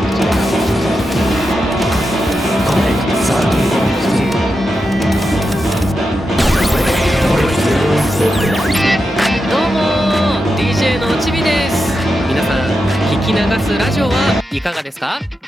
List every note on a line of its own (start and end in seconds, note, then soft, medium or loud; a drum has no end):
0.02 0.15 C2 medium
0.02 0.34 C3 medium
0.02 0.35 G3 medium
0.02 0.35 C4 loud
0.02 kick loud
0.02 ride medium
0.19 0.32 C2 loud
0.19 snare loud
0.35 0.47 C2 medium
0.35 0.52 C3 medium
0.35 0.51 G3 medium
0.35 0.51 C4 medium
0.35 kick loud
0.35 ride medium
0.52 0.64 C2 medium
0.52 0.66 C3 medium
0.52 0.67 G3 medium
0.52 0.67 C4 loud
0.52 snare loud
0.67 0.91 A1 loud
0.67 0.98 C3 loud
0.67 0.99 G3 loud
0.67 0.99 C4 loud
0.67 kick loud
0.67 ride medium
0.84 snare loud
0.99 1.11 C2 loud
0.99 1.15 C3 medium
0.99 1.14 G3 medium
0.99 1.14 C4 loud
0.99 kick loud
0.99 ride medium
1.15 1.28 C2 medium
1.15 1.30 C3 medium
1.15 1.30 G3 medium
1.15 1.30 C4 medium
1.15 snare loud
1.30 1.43 D2 loud
1.30 1.62 D3 loud
1.30 1.63 F#3 loud
1.30 1.63 A3 loud
1.30 1.63 D4 loud
1.30 kick loud
1.30 crash loud
1.47 1.59 D2 loud
1.47 snare loud
1.63 1.75 D2 loud
1.63 1.79 D3 medium
1.63 1.78 F#3 loud
1.63 1.79 A3 loud
1.63 1.78 D4 loud
1.63 kick loud
1.63 ride medium
1.79 1.91 D2 medium
1.79 1.95 D3 medium
1.79 1.94 F#3 medium
1.79 1.95 A3 loud
1.79 1.96 D4 loud
1.79 snare loud
1.95 2.19 C2 loud
1.95 2.27 D3 loud
1.95 2.25 F#3 loud
1.95 2.27 A3 medium
1.95 2.28 D4 loud
1.95 kick loud
1.95 ride medium
2.12 snare loud
2.26 2.39 D2 loud
2.26 2.43 D3 medium
2.26 2.41 F#3 medium
2.26 2.43 A3 medium
2.26 2.43 D4 medium
2.26 kick loud
2.26 ride medium
2.42 2.55 C2 medium
2.42 2.59 C3 medium
2.42 2.59 G3 medium
2.42 2.58 C4 medium
2.42 2.57 E4 loud
2.42 snare loud
2.59 2.71 C2 medium
2.59 2.91 C3 medium
2.59 2.90 G3 loud
2.59 2.90 C4 medium
2.59 2.89 E4 loud
2.59 kick loud
2.59 ride medium
2.76 2.87 C2 medium
2.76 snare loud
2.90 3.03 C2 medium
2.90 3.06 C3 medium
2.90 3.07 G3 medium
2.90 3.07 C4 loud
2.90 3.07 E4 medium
2.90 kick loud
2.90 ride medium
3.07 3.19 C2 loud
3.07 3.22 C3 medium
3.07 3.21 G3 loud
3.07 3.21 C4 medium
3.07 3.22 E4 medium
3.07 snare loud
3.22 3.47 A1 loud
3.22 3.54 C3 medium
3.22 3.53 G3 loud
3.22 3.53 C4 loud
3.22 3.53 E4 loud
3.22 kick loud
3.22 ride loud
3.39 snare loud
3.54 3.66 C2 loud
3.54 3.69 C3 medium
3.54 3.69 G3 medium
3.54 3.70 C4 medium
3.54 3.70 E4 loud
3.54 kick loud
3.54 ride medium
3.70 3.83 C2 medium
3.70 3.85 C3 medium
3.70 3.86 G3 medium
3.70 3.86 C4 medium
3.70 3.86 E4 medium
3.70 snare loud
3.86 4.01 C2 medium
3.86 4.01 C3 medium
3.86 4.02 G3 medium
3.86 4.02 C4 medium
3.86 4.03 G4 medium
3.86 kick loud
3.86 crash loud
4.02 4.18 C2 medium
4.02 4.17 C3 medium
4.02 4.17 G3 medium
4.02 4.50 A#4 loud
4.02 snare loud
4.18 4.33 C2 medium
4.18 4.34 C3 medium
4.18 4.34 G3 medium
4.18 kick medium
4.18 open hi-hat medium
4.35 4.49 C2 medium
4.35 4.50 C3 loud
4.35 4.50 G3 loud
4.35 4.51 C4 loud
4.35 snare loud
4.50 4.65 C2 medium
4.50 4.65 C3 medium
4.50 4.66 G3 medium
4.50 4.68 G4 medium
4.50 kick loud
4.50 open hi-hat medium
4.66 4.81 G1 medium
4.66 4.82 C3 medium
4.66 4.82 G3 medium
4.66 4.82 C4 loud
4.66 5.62 G4 medium
4.66 snare loud
4.83 4.97 C2 medium
4.83 4.98 C3 medium
4.83 4.98 G3 medium
4.83 kick loud
4.83 open hi-hat medium
4.99 5.15 F1 medium
4.99 5.14 C3 medium
4.99 5.14 G3 medium
4.99 snare loud
5.14 5.29 G1 medium
5.14 5.30 G2 medium
5.14 5.31 D3 medium
5.14 5.31 G3 loud
5.14 kick loud
5.14 open hi-hat medium
5.31 5.46 G1 medium
5.31 5.46 G2 medium
5.31 5.46 D3 medium
5.31 snare loud
5.47 5.62 G1 medium
5.47 5.62 G2 medium
5.47 5.62 D3 medium
5.47 kick loud
5.47 open hi-hat medium
5.64 5.78 G1 medium
5.64 5.78 G2 medium
5.64 5.79 D3 medium
5.64 5.79 G3 medium
5.64 snare medium
5.79 5.94 G1 medium
5.79 5.94 G2 medium
5.79 5.94 D3 medium
5.79 kick loud
5.79 open hi-hat medium
5.95 6.10 D2 medium
5.95 6.10 G2 medium
5.95 6.10 D3 loud
5.95 6.11 G3 medium
5.95 snare loud
6.12 6.26 E1 medium
6.12 6.26 G2 medium
6.12 6.26 D3 medium
6.12 kick loud
6.12 open hi-hat medium
6.28 6.43 F1 medium
6.28 6.43 F2 medium
6.28 6.43 C3 medium
6.28 6.43 F3 medium
6.28 snare loud
6.44 6.58 F1 medium
6.44 6.59 F2 medium
6.44 6.59 C3 medium
6.44 6.59 F3 medium
6.44 kick loud
6.44 open hi-hat medium
6.48 6.61 G4 loud
6.60 6.74 F1 medium
6.60 6.74 F2 medium
6.60 6.74 C3 medium
6.60 7.07 C5 loud
6.60 snare loud
6.75 6.90 F1 medium
6.75 6.90 F2 medium
6.75 6.90 C3 medium
6.75 kick loud
6.75 open hi-hat medium
6.92 7.06 F1 medium
6.92 7.07 F2 medium
6.92 7.07 C3 loud
6.92 7.07 F3 loud
6.92 snare loud
7.07 7.22 F1 medium
7.07 7.22 F2 medium
7.07 7.22 C3 medium
7.07 7.26 G4 medium
7.07 kick loud
7.07 open hi-hat medium
7.24 7.39 C2 medium
7.24 7.38 F2 loud
7.24 7.39 C3 medium
7.24 7.39 F3 loud
7.24 8.18 F4 medium
7.24 snare loud
7.39 7.54 F1 medium
7.39 7.54 F2 medium
7.39 7.54 C3 medium
7.39 kick loud
7.39 open hi-hat medium
7.55 7.70 G1 medium
7.55 7.70 G2 medium
7.55 7.71 D3 medium
7.55 7.71 G3 medium
7.55 snare loud
7.72 7.86 G1 medium
7.72 7.86 G2 loud
7.72 7.87 D3 medium
7.72 7.88 G3 loud
7.72 kick loud
7.72 open hi-hat medium
7.88 8.02 G1 medium
7.88 8.02 G2 medium
7.88 8.02 D3 medium
7.88 snare loud
8.03 8.18 G1 medium
8.03 8.17 G2 medium
8.03 8.18 D3 medium
8.03 kick loud
8.03 open hi-hat medium
8.19 8.34 G1 medium
8.19 8.33 G2 medium
8.19 8.33 D3 loud
8.19 8.35 G3 loud
8.19 snare loud
8.34 8.50 G1 medium
8.34 8.49 G2 medium
8.34 8.50 D3 medium
8.34 kick loud
8.34 snare medium
8.50 8.67 D2 medium
8.50 8.66 G2 medium
8.50 8.66 D3 medium
8.50 8.67 G3 medium
8.50 snare medium
8.67 8.82 G1 loud
8.67 8.81 G2 medium
8.67 8.82 D3 medium
8.67 kick loud
8.67 snare medium
8.82 8.99 C2 medium
8.82 8.98 G2 medium
8.82 8.98 D3 medium
8.82 8.99 D5 medium
8.82 8.98 F5 medium
8.82 snare medium
8.98 9.14 C2 medium
8.98 9.13 C3 medium
8.98 9.14 G3 medium
8.98 9.15 C4 medium
8.98 9.14 C5 medium
8.98 9.14 F5 medium
8.98 kick loud
8.98 open hi-hat medium
9.14 9.31 C2 medium
9.14 9.29 C3 medium
9.14 9.30 G3 medium
9.14 9.30 C5 medium
9.14 9.31 F5 medium
9.14 snare loud
9.31 9.46 C2 medium
9.31 9.46 C3 medium
9.31 9.46 G3 medium
9.31 9.46 A#4 medium
9.31 9.46 D5 medium
9.31 kick loud
9.31 open hi-hat medium
9.47 9.63 C2 medium
9.47 9.62 C3 medium
9.47 9.62 G3 medium
9.47 9.63 C4 loud
9.47 9.62 A#4 medium
9.47 9.63 D5 medium
9.47 snare loud
9.63 9.78 C2 loud
9.63 9.78 C3 medium
9.63 9.78 G3 medium
9.63 9.79 A#4 medium
9.63 9.80 D5 medium
9.63 kick loud
9.63 open hi-hat medium
9.80 9.95 G1 medium
9.80 9.94 C3 medium
9.80 9.95 G3 loud
9.80 9.95 C4 medium
9.80 10.27 C5 medium
9.80 snare loud
9.95 10.10 C2 loud
9.95 10.10 C3 medium
9.95 10.10 G3 medium
9.95 kick loud
9.95 open hi-hat medium
10.12 10.27 F2 medium
10.12 10.26 C3 medium
10.12 10.27 G3 medium
10.12 snare loud
10.27 10.42 G1 medium
10.27 10.43 G2 medium
10.27 10.43 D3 loud
10.27 10.44 G3 medium
10.27 kick loud
10.27 open hi-hat medium
10.45 10.59 G1 medium
10.45 10.59 G2 medium
10.45 10.59 D3 medium
10.45 snare loud
10.59 10.74 G1 medium
10.59 10.75 G2 medium
10.59 10.75 D3 medium
10.59 kick loud
10.59 open hi-hat medium
10.75 10.90 G1 loud
10.75 10.91 G2 medium
10.75 10.91 D3 medium
10.75 10.92 G3 loud
10.75 snare loud
10.91 11.06 G1 medium
10.91 11.07 G2 medium
10.91 11.06 D3 medium
10.91 kick loud
10.91 open hi-hat medium
11.08 11.22 D2 medium
11.08 11.23 G2 medium
11.08 11.23 D3 medium
11.08 11.24 G3 loud
11.08 snare loud
11.24 11.38 E1 medium
11.24 11.38 G2 medium
11.24 11.38 D3 medium
11.24 kick loud
11.24 open hi-hat medium
11.40 11.54 F1 medium
11.40 11.54 F2 medium
11.40 11.55 C3 medium
11.40 11.55 F3 medium
11.40 11.56 C5 loud
11.40 11.56 F5 loud
11.40 snare loud
11.56 11.70 F1 loud
11.56 11.71 F2 medium
11.56 11.71 C3 medium
11.56 11.71 F3 medium
11.56 11.72 C5 medium
11.56 11.72 F5 loud
11.56 kick loud
11.56 open hi-hat medium
11.72 11.87 F1 medium
11.72 11.86 F2 medium
11.72 11.87 C3 medium
11.72 11.88 C5 medium
11.72 11.88 F5 medium
11.72 snare loud
11.88 12.02 F1 medium
11.88 12.02 F2 medium
11.88 12.03 C3 medium
11.88 12.02 A4 medium
11.88 12.03 D5 medium
11.88 kick loud
11.88 open hi-hat medium
12.03 12.19 F1 medium
12.03 12.18 F2 medium
12.03 12.19 C3 loud
12.03 12.20 F3 loud
12.03 12.18 A4 medium
12.03 12.19 D5 medium
12.03 snare loud
12.19 12.34 F1 medium
12.19 12.34 F2 medium
12.19 12.34 C3 medium
12.19 12.34 A4 medium
12.19 12.36 D5 medium
12.19 kick loud
12.19 open hi-hat medium
12.34 12.50 C2 medium
12.34 12.51 F2 medium
12.34 12.51 C3 medium
12.34 12.51 F3 loud
12.34 12.66 C5 loud
12.34 snare loud
12.52 12.66 F1 loud
12.52 12.66 F2 medium
12.52 12.66 C3 medium
12.52 kick loud
12.52 open hi-hat medium
12.67 12.83 G1 medium
12.67 12.82 G2 medium
12.67 12.82 D3 medium
12.67 12.83 G3 medium
12.67 snare loud
12.83 12.98 G1 medium
12.83 12.98 G2 medium
12.83 12.99 D3 medium
12.83 12.99 G3 medium
12.83 kick loud
12.83 open hi-hat medium
12.99 13.14 G1 medium
12.99 13.14 G2 medium
12.99 13.14 D3 medium
12.99 snare loud
13.15 13.30 G1 medium
13.15 13.30 G2 medium
13.15 13.30 D3 medium
13.15 kick loud
13.15 open hi-hat medium
13.31 13.46 G1 medium
13.31 13.46 G2 loud
13.31 13.46 D3 loud
13.31 13.47 G3 loud
13.31 snare loud
13.47 13.62 G1 loud
13.47 13.61 G2 medium
13.47 13.62 D3 medium
13.47 kick loud
13.47 snare medium
13.63 13.78 D2 loud
13.63 13.78 G2 medium
13.63 13.79 D3 loud
13.63 13.79 G3 loud
13.79 13.94 G1 medium
13.79 13.94 G2 medium
13.79 13.94 D3 loud
13.79 kick loud
13.79 mid tom loud
13.95 14.10 C2 loud
13.95 14.10 G2 medium
13.95 14.10 D3 medium
13.95 floor tom medium
14.10 14.22 G1 medium
14.10 14.40 G2 medium
14.10 14.40 D3 medium
14.10 14.40 G3 medium
14.10 14.40 B3 loud
14.10 14.40 D4 loud
14.10 kick loud
14.10 crash loud
14.10 crash medium
14.27 14.37 G1 loud
14.27 14.40 E4 medium
14.27 14.40 E5 loud
14.27 snare loud